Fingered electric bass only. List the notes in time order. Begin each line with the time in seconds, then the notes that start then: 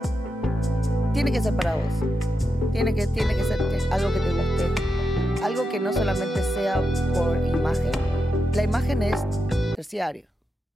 0.44 A1
1.62 A1
2.41 E1
3.20 E1
3.59 E1
5.16 B1
5.96 G1
6.75 E1
7.93 E1
9.12 G1
9.52 A1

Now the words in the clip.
tiene que ser para vos. Tiene que, tiene que ser algo que te guste. Algo que no solamente sea por imagen. La imagen es terciario.